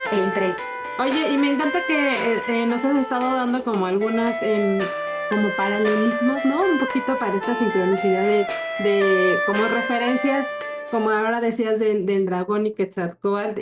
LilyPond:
<<
  \new Staff \with { instrumentName = "Soprano saxophone" } { \time 7/4 \key d \dorian \tempo 4 = 114 a'4 b'4 a'8 b'8 c''4 b'4 a'4. r8 | r8 e''4. d''4 c''4 d''4 e''8 c''8 b'4 | a'4 f''4 e''4 d''4 c''4 d''4. r8 | }
  \new Staff \with { instrumentName = "Clean electric guitar" } { \time 7/4 \key d \dorian f'8 c'8 c'8 d'4 c'8 d'8 d'8 e'8 d'8 c'4 d'4 | gis'8 b8 b8 d'4 c'8 d'8 d'8 e'8 d'8 c'4 d'4 | f'8 c'8 c'8 d'4 c'8 d'8 d'8 e'8 d'8 c'4 d'4 | }
  \new Staff \with { instrumentName = "Grand piano" } { \time 7/4 \key d \dorian <f a d' e'>1.~ <f a d' e'>8 <f a d' g'>8 | <e gis e'>1.~ <e gis e'>4 | <e f a d'>1.~ <e f a d'>4 | }
  \new Staff \with { instrumentName = "Upright bass" } { \clef bass \time 7/4 \key d \dorian d,8. d,8. c,8. f,8. f,8. f,8 g,8 r16 d8 r16 d,8. d,16 r16 | e,8 r16 b,,8. gis,8. e8. d,8 r16 e8. d,8 r16 e,8. d8 r16 gis,16 | d,8. d,8. c,8. f,8. f,8. f,8 g,8 r16 d8 r16 d,8. d,16 r16 | }
  \new DrumStaff \with { instrumentName = "Drums" } \drummode { \time 7/4 <hh bd>8 hh8 <hh bd>8 hh8 <hh sn>8 <hh sn>8 <hh bd>8 hh8 <hh sn>8 <hh bd>8 hh8 hh8 <hh bd sn>8 hh8 | <hh bd>8 hh8 <hh bd>8 hh8 <hh sn>8 hh8 <hh bd>8 hh8 <hh sn>8 <hh bd>8 hh8 hh8 <hh bd>8 hh8 | <hh bd>8 hh8 hh8 <hh sn>8 <hh sn>8 hh8 <hh bd>8 hh8 <hh sn>8 hh8 hh8 <hh bd>8 <hh bd>8 hh8 | }
>>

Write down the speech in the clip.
El 3. Oye, y me encanta que eh, eh, nos has estado dando como algunas em, como paralelismos, ¿no? Un poquito para esta sincronicidad de, de como referencias, como ahora decías del, del dragón y Quetzalcóatl.